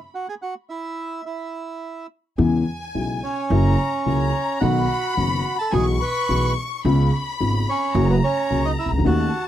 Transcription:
Already playing: violin section B5
0.15 bandoneon F#4 F#5
0.29 bandoneon G#4 G#5
0.42 bandoneon F#4 F#5
0.69 bandoneon E4 E5
1.26 bandoneon E4 E5
2.38 upright bass E2, upright piano E2 C#3 E3 G#3 B3 E4, violin section G#5
2.95 upright piano B1 B2 C#3 G#3 B3 E4, upright bass B1
3.23 bandoneon C#4 C#5
3.50 upright bass F#1, upright piano F#2 C#3 F#3 A#3 E4, violin section A#5
4.05 upright piano C#2 C#3 F#3 A#3 E4, upright bass C#2, violin section A#5
4.60 upright piano B1 B2 D#3 F#3 B3 F#4, upright bass B1, bandoneon F#4 F#5, violin section B5
5.15 upright piano F#1 F#2 D#3 F#3 B3 F#4, upright bass F#1, bandoneon F#4 F#5
5.59 bandoneon A4 A5
5.71 upright piano B1 B2 E3 G#3 B3 F#4, upright bass B1, bandoneon G#4 G#5, violin section C#6
6.00 bandoneon B4 B5
6.29 upright bass B1, upright piano B1 B2 E3 G#3 B3 F#4
6.84 upright bass C#2, upright piano C#2 C#3 G#3 B3 F4, violin section B5
7.40 upright piano G#1 G#2 C#3 G#3 B3 F4, upright bass G#1
7.69 bandoneon C#4 C#5
7.94 upright bass F#1, upright piano F#2 C#3 F#3 A#3 F#4, violin section A#5
8.10 bandoneon B3 B4
8.24 bandoneon C#4 C#5
8.50 upright bass C#2, upright piano C#2 C#3 F#3 A#3 F#4
8.65 bandoneon D#4 D#5
8.79 bandoneon E4 E5
8.85 upright piano C2, upright bass C2
8.92 upright piano C#2, upright bass C#2
8.98 upright piano D2, upright bass D2
9.04 upright piano D#2 D#3 A3 C#4 F#4, upright bass D#2, bandoneon F#4 F#5, violin section A5

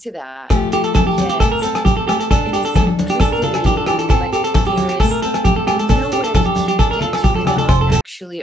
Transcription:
0.50 steel-string acoustic guitar F2 F3 A3 G4, muted clean electric guitar stroke, muted steel-string acoustic guitar stroke, kick, cross-stick, closed hi-hat, low agogo, shekere
0.72 clean electric guitar G4, steel-string acoustic guitar A4, closed hi-hat, shekere
0.84 clean electric guitar A4, closed hi-hat, shekere
0.95 steel-string acoustic guitar F3, clean electric guitar A4, kick, cross-stick, closed hi-hat, muted conga, high conga, low agogo, shekere
1.07 clean electric guitar G4
1.18 steel-string acoustic guitar C4, closed hi-hat, high conga, shekere
1.29 clean electric guitar G4, closed hi-hat
1.40 steel-string acoustic guitar C3 A3, clean electric guitar A4, kick, cross-stick, closed hi-hat, muted conga, low agogo, shekere
1.52 clean electric guitar A#4
1.62 steel-string acoustic guitar C4, clean electric guitar A4, closed hi-hat, muted conga, shekere
1.75 cross-stick, closed hi-hat, low agogo
1.85 steel-string acoustic guitar F3, clean electric guitar G4, kick, closed hi-hat, high conga, shekere
1.97 clean electric guitar A4
2.08 steel-string acoustic guitar A3, clean electric guitar G4, cross-stick, closed hi-hat, low agogo, shekere
2.20 clean electric guitar A4, closed hi-hat, shekere
2.30 steel-string acoustic guitar C3 D4, clean electric guitar A4, kick, cross-stick, closed hi-hat, muted conga, low agogo, shekere
2.53 clean electric guitar G4, steel-string acoustic guitar A4, closed hi-hat, shekere
2.65 clean electric guitar A4, closed hi-hat, shekere
2.74 steel-string acoustic guitar E3, clean electric guitar A4, kick, cross-stick, closed hi-hat, muted conga, high conga, low agogo, shekere
2.87 muted clean electric guitar stroke
2.98 steel-string acoustic guitar D4, closed hi-hat, high conga
3.10 clean electric guitar G4, closed hi-hat
3.20 steel-string acoustic guitar D3 D4, clean electric guitar A4, kick, cross-stick, closed hi-hat, muted conga, low agogo, shekere
3.32 clean electric guitar A#4
3.42 steel-string acoustic guitar F4, clean electric guitar A4, closed hi-hat, muted conga, low conga, shekere
3.54 cross-stick, closed hi-hat, low agogo
3.64 steel-string acoustic guitar D3, clean electric guitar G4, kick, closed hi-hat, high conga, shekere
3.77 clean electric guitar A4
3.86 steel-string acoustic guitar E3, clean electric guitar G4, cross-stick, closed hi-hat, low agogo, shekere
3.99 clean electric guitar A4, closed hi-hat, shekere
4.09 steel-string acoustic guitar F2 C4, clean electric guitar A4, kick, cross-stick, closed hi-hat, muted conga, low agogo, shekere
4.33 clean electric guitar G4, steel-string acoustic guitar A4, closed hi-hat, shekere
4.44 clean electric guitar A4, closed hi-hat, shekere
4.54 steel-string acoustic guitar F3, clean electric guitar A4, kick, cross-stick, closed hi-hat, muted conga, high conga, low agogo, shekere
4.67 clean electric guitar G4
4.77 steel-string acoustic guitar C4, closed hi-hat, high conga, shekere
4.89 clean electric guitar G4, closed hi-hat
5.00 steel-string acoustic guitar C3 A3, clean electric guitar A4, kick, cross-stick, closed hi-hat, muted conga, low agogo, shekere
5.11 clean electric guitar A#4
5.22 steel-string acoustic guitar C4, clean electric guitar A4, closed hi-hat, muted conga, shekere
5.34 cross-stick, closed hi-hat, low agogo
5.44 steel-string acoustic guitar F3, clean electric guitar G4, kick, closed hi-hat, high conga, shekere
5.56 clean electric guitar A4
5.67 steel-string acoustic guitar A3, clean electric guitar G4, cross-stick, closed hi-hat, low agogo, shekere
5.79 clean electric guitar A4, closed hi-hat, shekere
5.89 steel-string acoustic guitar C3 D4, clean electric guitar A4, kick, cross-stick, closed hi-hat, muted conga, low agogo, shekere
6.01 shekere
6.11 clean electric guitar G4, steel-string acoustic guitar A4, closed hi-hat, shekere
6.24 clean electric guitar A4, closed hi-hat, shekere
6.34 steel-string acoustic guitar E3, clean electric guitar A4, kick, cross-stick, closed hi-hat, muted conga, high conga, low agogo, shekere
6.46 clean electric guitar G4
6.56 steel-string acoustic guitar D4, closed hi-hat, high conga, shekere
6.68 clean electric guitar G4, closed hi-hat, shekere
6.79 steel-string acoustic guitar D3 D4, clean electric guitar A4, kick, cross-stick, closed hi-hat, muted conga, low agogo, shekere
6.91 clean electric guitar A#4, shekere
7.01 steel-string acoustic guitar F4, clean electric guitar A4, closed hi-hat, muted conga, low conga
7.13 cross-stick, closed hi-hat, low agogo
7.23 clean electric guitar G4, muted steel-string acoustic guitar stroke, kick, closed hi-hat, high conga, shekere
7.35 clean electric guitar A4, high conga, shekere
7.45 steel-string acoustic guitar D4, clean electric guitar G4, cross-stick, closed hi-hat, low conga, low agogo, shekere
7.57 clean electric guitar A4, closed hi-hat, low conga, shekere
7.69 fingered electric bass F1, clean electric guitar C5, muted steel-string acoustic guitar stroke, kick, cross-stick, closed hi-hat, low agogo, shekere
7.81 clean electric guitar A4
7.90 steel-string acoustic guitar C4, clean electric guitar A4, closed hi-hat, high conga, shekere

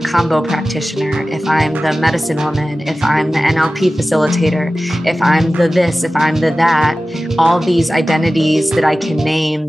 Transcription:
Already playing: kalimba D#4 A#4
0.01 kalimba D#3 A#3, shekere
0.17 kalimba A#4, shekere
0.32 kalimba A#3 A#4
0.49 kalimba G3, clap, shekere
0.65 kalimba G3, shekere
0.81 kalimba A4, clap
0.96 kalimba G4, shekere
1.12 kalimba D4, clap, shekere
1.28 kalimba G4 C5
1.43 kalimba G3 A#3, shekere
1.59 kalimba F5, shekere
1.74 kalimba A#4, clap
1.90 kalimba A#3 F4, shekere
2.07 shekere
2.23 kalimba F4 F5
2.38 kalimba D3, clap, shekere
2.54 kalimba D3, shekere
2.71 kalimba D#4
2.86 kalimba D4, shekere
3.02 kalimba A3, clap, shekere
3.17 kalimba D4 G4
3.33 kalimba D3, shekere
3.49 kalimba A4, shekere
3.64 kalimba D4, clap
3.80 kalimba A3, shekere
3.98 shekere
4.12 kalimba A3 A4
4.27 kalimba F3, clap, shekere
4.45 kalimba F3, clap, shekere
4.61 kalimba G4
4.75 kalimba F4, shekere
4.91 kalimba C4, clap, shekere
5.09 kalimba F4
5.22 kalimba F3, shekere
5.40 kalimba C5, shekere
5.54 kalimba F4, clap
5.71 kalimba C4, shekere
5.87 kalimba C5, clap, shekere
6.02 kalimba C4 C5, clap
6.18 kalimba A#3, clap, shekere
6.34 kalimba A#3, shekere
6.50 kalimba C5 F5, clap
6.65 kalimba A#4, shekere
6.81 kalimba F4 A#4, clap, shekere
6.97 kalimba A#4 F5
7.14 kalimba D#3 A#3, shekere
7.29 kalimba A#4, shekere
7.46 kalimba D#4, clap
7.61 kalimba D#3 A#3, shekere
7.76 kalimba A#4, shekere
7.92 kalimba A#3 A#4
8.08 kalimba G3, clap, shekere
8.24 kalimba G3, shekere
8.40 kalimba A4 D5, clap
8.55 kalimba G4, shekere
8.71 kalimba D4 G4, clap, shekere
8.87 kalimba G4 D5
9.02 kalimba G3 A#3, shekere
9.18 kalimba F5, shekere

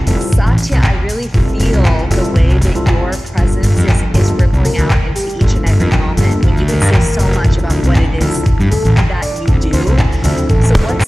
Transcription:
0.07 fingered electric bass F1, tine electric piano G3 C4 E4 F4 A4, open hi-hat, shaker
0.21 closed hi-hat, shaker
0.32 muted fingered electric bass stroke, kick, closed hi-hat, shaker
0.46 fingered electric bass A1, shaker
0.58 open hi-hat, shaker
0.71 fingered electric bass C2, closed hi-hat, shaker
0.83 kick, clap, closed hi-hat, shaker
1.09 open hi-hat, shaker
1.23 closed hi-hat, shaker
1.34 fingered electric bass F1, tine electric piano G3 C4 E4 F4 A4, kick, closed hi-hat, shaker
1.48 shaker
1.60 fingered electric bass F1, open hi-hat, shaker
1.73 fingered electric bass C2, closed hi-hat, shaker
1.85 kick, clap, closed hi-hat, shaker
1.99 closed hi-hat
2.10 fingered electric bass F1, tine electric piano G3 C4 E4 F4 A4, open hi-hat, shaker
2.24 closed hi-hat, shaker
2.36 fingered electric bass C2, kick, closed hi-hat, shaker
2.50 clap, closed hi-hat, shaker
2.61 fingered electric bass F1, open hi-hat, shaker
2.75 tine electric piano G3 C4 E4 F4 A4, closed hi-hat, shaker
2.87 kick, clap, closed hi-hat, shaker
3.12 open hi-hat, shaker
3.26 closed hi-hat, shaker
3.37 fingered electric bass G1, tine electric piano G3 A#3 D4 F4 A4, kick, closed hi-hat, shaker
3.52 shaker
3.63 fingered electric bass G1, open hi-hat, shaker
3.77 fingered electric bass F2, closed hi-hat, shaker
3.88 kick, clap, closed hi-hat, shaker
4.14 fingered electric bass G1, tine electric piano G3 A#3 D4 F4 A4, open hi-hat, high conga, low conga, shaker
4.28 closed hi-hat, shaker
4.39 muted fingered electric bass stroke, kick, closed hi-hat, shaker
4.53 fingered electric bass C2, shaker
4.65 soft synth lead A#4, open hi-hat, low conga, shaker
4.78 fingered electric bass D2, closed hi-hat, high conga, shaker
4.90 kick, clap, closed hi-hat, shaker
5.16 soft synth lead G4, open hi-hat, shaker
5.30 closed hi-hat, shaker
5.40 fingered electric bass G1, tine electric piano G3 A#3 D4 F4 A4, kick, closed hi-hat, shaker
5.55 shaker
5.66 fingered electric bass G1, open hi-hat, shaker
5.80 fingered electric bass F2, closed hi-hat, shaker
5.92 kick, clap, closed hi-hat, shaker
6.17 fingered electric bass G1, tine electric piano G3 A#3 D4 F4 A4, open hi-hat, high conga, low conga, shaker
6.31 closed hi-hat, shaker
6.43 fingered electric bass D2, kick, closed hi-hat, shaker
6.57 shaker
6.68 soft synth lead A#4, open hi-hat, low conga, shaker
6.81 fingered electric bass G2, closed hi-hat, high conga, shaker
6.94 fingered electric bass E2, kick, clap, closed hi-hat, shaker
7.19 fingered electric bass F1, open hi-hat, shaker
7.33 closed hi-hat, shaker
7.43 fingered electric bass D2, tine electric piano F3 C4 D4 E4 A4, kick, closed hi-hat, shaker
7.59 shaker
7.70 fingered electric bass D2, open hi-hat, shaker
7.83 fingered electric bass C2, closed hi-hat, shaker
7.95 kick, clap, closed hi-hat, shaker
8.20 fingered electric bass D2, tine electric piano F3 C4 D4 E4 A4, open hi-hat, high conga, low conga, shaker
8.34 closed hi-hat, shaker
8.46 muted fingered electric bass stroke, kick, closed hi-hat, shaker
8.60 fingered electric bass G2, shaker
8.71 soft synth lead A4, open hi-hat, low conga, shaker
8.85 fingered electric bass A1, closed hi-hat, high conga, shaker
8.97 kick, clap, closed hi-hat, shaker
9.22 soft synth lead D5, open hi-hat, shaker
9.36 closed hi-hat, shaker
9.47 fingered electric bass D2, tine electric piano F3 C4 D4 E4 A4, kick, closed hi-hat, shaker
9.62 shaker
9.73 fingered electric bass D2, soft synth lead C5, open hi-hat, shaker
9.87 fingered electric bass C2, soft synth lead C5, closed hi-hat, shaker
9.99 kick, clap, closed hi-hat, shaker
10.12 closed hi-hat, shaker
10.24 fingered electric bass D2, tine electric piano F3 C4 D4 E4 A4, open hi-hat, high conga, low conga, shaker
10.38 closed hi-hat, shaker
10.49 fingered electric bass A1, soft synth lead A4, kick, closed hi-hat, shaker
10.63 clap, shaker
10.75 fingered electric bass G2, open hi-hat, low conga, shaker
10.87 tine electric piano F3 C4 D4 E4 A4, closed hi-hat, high conga, shaker
11.01 kick, clap, closed hi-hat, high tom

